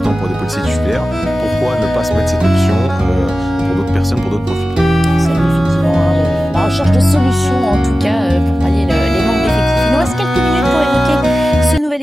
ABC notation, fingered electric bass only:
X:1
M:4/4
L:1/8
Q:"Swing 16ths" 1/4=102
K:B
V:1 name="Fingered electric bass" clef=bass
G,,,2 D,, B,,, A,,, G,,, A,,, E,,, | F,,,2 C,, A,,, G,,, F,,, G,,, F,,, | E,,,2 B,,, =G,,, F,,, E,,, G,,, F,,,- | F,,,2 C,, G,, E,, D,, C,, A,,, |
B,,,2 B,, B,,,2 B,,,2 D,, |]